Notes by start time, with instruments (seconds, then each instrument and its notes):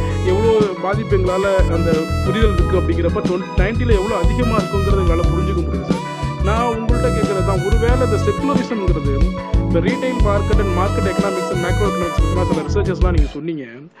Already playing: fingered electric bass F#1, tine electric piano F#3 D4 E4 A4 B4, clean electric guitar E4 F#4 B4, harmonica B4, violin section C#5 C#6
0.10 harmonica G#4
0.27 harmonica A4, muted clean electric guitar stroke, closed hi-hat, muted conga
0.43 clean electric guitar E4 F#4 C#5, closed hi-hat, high conga
0.60 muted clean electric guitar stroke, snare, closed hi-hat, high conga
0.77 clean electric guitar E4 F#4 B4
0.93 muted fingered electric bass stroke, muted clean electric guitar stroke, closed hi-hat, low conga
1.10 fingered electric bass G#1, muted clean electric guitar stroke, closed hi-hat
1.26 harmonica B4, muted clean electric guitar stroke, closed hi-hat, high conga
1.42 clean electric guitar E4 F#4 B4, muted fingered electric bass stroke
1.59 fingered electric bass F#1, tine electric piano F#3 D4 E4 A4 B4, muted clean electric guitar stroke, kick, closed hi-hat
1.70 harmonica F#5
1.76 harmonica E5, muted clean electric guitar stroke, closed hi-hat, high conga
1.92 snare, closed hi-hat
2.09 fingered electric bass E1, muted clean electric guitar stroke
2.25 clean electric guitar E4 F#4 B4, harmonica D#5, open hi-hat, low conga
2.41 fingered electric bass D#1, muted clean electric guitar stroke, kick, closed hi-hat
2.58 fingered electric bass E1, tine electric piano E3 B3 D#4 F#4 G#4, clean electric guitar D#4 G#4 B4, violin section B4 D#6, kick, closed hi-hat, muted conga, low conga
2.74 closed hi-hat
2.91 muted clean electric guitar stroke, closed hi-hat, muted conga
3.08 clean electric guitar D#4 G#4 C#5, closed hi-hat, high conga
3.24 muted clean electric guitar stroke, snare, closed hi-hat, muted conga, high conga
3.40 clean electric guitar D#4 G#4 B4
3.58 muted clean electric guitar stroke, muted fingered electric bass stroke, kick, closed hi-hat, muted conga, low conga
3.74 fingered electric bass F#1, muted clean electric guitar stroke, closed hi-hat
3.91 harmonica B4, muted clean electric guitar stroke, kick, closed hi-hat, muted conga, high conga
4.08 clean electric guitar D#4 G#4 B4, muted fingered electric bass stroke
4.23 fingered electric bass G#1, tine electric piano D#3 E3 B3 F#4 B4, muted clean electric guitar stroke, kick, closed hi-hat, muted conga
4.41 harmonica E5, muted clean electric guitar stroke, closed hi-hat, high conga
4.57 muted clean electric guitar stroke, muted fingered electric bass stroke, snare, closed hi-hat
4.74 fingered electric bass E1, harmonica D#5
4.90 fingered electric bass E2, clean electric guitar D#4 G#4 B4, harmonica D5, kick, closed hi-hat, muted conga, high conga, low conga
5.07 muted clean electric guitar stroke, kick, closed hi-hat
5.22 fingered electric bass D2, tine electric piano D3 D4 E4 F#4 B4, clean electric guitar E4 F#4 B4, violin section D5 D6, kick, closed hi-hat, muted conga, low conga
5.41 closed hi-hat
5.55 muted clean electric guitar stroke, closed hi-hat, muted conga
5.72 clean electric guitar E4 F#4 C#5, closed hi-hat, high conga
5.89 harmonica B4, muted clean electric guitar stroke, snare, closed hi-hat, muted conga, high conga
6.05 clean electric guitar E4 F#4 B4
6.21 muted clean electric guitar stroke, muted fingered electric bass stroke, closed hi-hat, muted conga, low conga
6.38 fingered electric bass C#2, muted clean electric guitar stroke, closed hi-hat
6.43 harmonica C#5
6.55 harmonica D5, muted clean electric guitar stroke, closed hi-hat, high conga
6.72 clean electric guitar E4 F#4 B4, muted fingered electric bass stroke
6.88 fingered electric bass B1, tine electric piano D3 D4 E4 F#4 B4, muted clean electric guitar stroke, kick, closed hi-hat
6.92 harmonica E5
7.05 muted clean electric guitar stroke, closed hi-hat, high conga
7.21 clean electric guitar E4 F#4 B4, muted fingered electric bass stroke, snare, closed hi-hat
7.38 fingered electric bass A1, closed hi-hat
7.54 harmonica F#5, muted clean electric guitar stroke, closed hi-hat, muted conga, low conga
7.71 fingered electric bass F1, muted clean electric guitar stroke, kick, closed hi-hat
7.88 fingered electric bass F#1, tine electric piano F#3 C#4 E4 A4 B4 G#5, clean electric guitar E4 A4 B4, violin section C#5 C#6, harmonica E5, kick, closed hi-hat, low conga
8.21 harmonica C#5, muted clean electric guitar stroke, closed hi-hat
8.37 clean electric guitar E4 A4 C#5, harmonica A4, muted fingered electric bass stroke, closed hi-hat, high conga
8.54 muted clean electric guitar stroke, snare, closed hi-hat, high conga
8.70 clean electric guitar E4 A4 B4, closed hi-hat
8.87 muted clean electric guitar stroke, muted fingered electric bass stroke, kick, closed hi-hat, muted conga, low conga
9.04 fingered electric bass G#1, muted clean electric guitar stroke, closed hi-hat
9.21 muted clean electric guitar stroke, kick, closed hi-hat, muted conga, high conga
9.37 clean electric guitar E4 A4 B4, muted fingered electric bass stroke, closed hi-hat
9.54 fingered electric bass A1, tine electric piano F#3 C#4 E4 A4 C#5 G#5, muted clean electric guitar stroke, kick, closed hi-hat
9.70 muted clean electric guitar stroke, closed hi-hat, high conga
9.86 clean electric guitar E4 A4 B4, snare, closed hi-hat
9.91 harmonica B4
10.03 violin section C#4 C#5
10.12 violin section D#4 D#5
10.20 fingered electric bass F1, violin section E4 E5, kick, closed hi-hat, muted conga, low conga
10.28 violin section F#4 F#5
10.35 violin section G#4 G#5, harmonica C#5, muted clean electric guitar stroke, closed hi-hat
10.45 violin section A4 A5
10.52 fingered electric bass F#1, tine electric piano F#3 D4 E4 A4 B4, clean electric guitar E4 F#4 B4, violin section B4 B5, harmonica D5, kick, closed hi-hat, low conga
10.69 closed hi-hat
10.86 harmonica E5, muted clean electric guitar stroke, closed hi-hat, muted conga
11.02 clean electric guitar E4 F#4 C#5, closed hi-hat, high conga
11.19 muted clean electric guitar stroke, snare, closed hi-hat, muted conga, high conga
11.35 clean electric guitar E4 F#4 B4, closed hi-hat
11.52 harmonica F#5, muted clean electric guitar stroke, muted fingered electric bass stroke, closed hi-hat, muted conga, low conga
11.68 fingered electric bass G#1, muted clean electric guitar stroke, closed hi-hat
11.84 harmonica D5, muted clean electric guitar stroke, closed hi-hat, muted conga, high conga
12.01 clean electric guitar E4 F#4 B4, muted fingered electric bass stroke, closed hi-hat
12.18 fingered electric bass F#1, tine electric piano F#3 D4 E4 A4 B4, harmonica C#5, muted clean electric guitar stroke, kick, closed hi-hat, muted conga
12.35 harmonica B4, muted clean electric guitar stroke, closed hi-hat, high conga
12.52 clean electric guitar E4 F#4 B4, muted fingered electric bass stroke, snare, closed hi-hat
12.68 fingered electric bass E1
12.85 muted clean electric guitar stroke, closed hi-hat, muted conga, low conga
13.01 fingered electric bass D#1, muted clean electric guitar stroke, kick, closed hi-hat
13.17 kick, crash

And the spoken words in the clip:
எவ்வளோ பாதிப்பு எங்களால் அந்த புரிதல் இருக்குது அப்படிங்கிறப்ப டுவெண்ட் நைன்ட்டியில் எவ்வளோ அதிகமாக இருக்குங்கிறத எங்களால் புரிஞ்சுக்க முடியுது சார் நான் உங்கள்கிட்ட கேட்குறது தான் ஒருவேளை இந்த செக்குலரிசம்ங்கிறது இந்த retail market and market economics and macro economics பற்றினா சில ரிசர்ச்சஸ்லாம் நீங்கள் சொன்னீங்க.